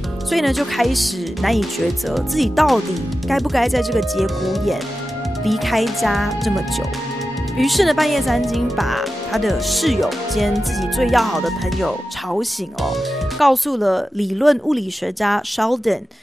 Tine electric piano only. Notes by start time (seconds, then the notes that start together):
0.04 F#3 A#3 F4 G#4
1.37 F#3 A#3 F4 G#4
2.16 F3 C4 D#4 G#4
3.92 D#4 C5
4.02 D#5
4.18 D#4 C5
4.28 C#3 A#3 C4 G#4
6.40 C3 A#3 C4 G#4
6.47 C#3
8.53 F#3 A#3 F4 G#4
10.65 F#3 A#3 F4 G#4
12.78 C3 F4 G#4 A#4 C#5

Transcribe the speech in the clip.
所以呢，就开始难以抉择，自己到底该不该在这个节骨眼离开家这么久，于是呢，半夜三更把他的室友兼自己最要好的朋友吵醒哦，告诉了理论物理学家 Sheldon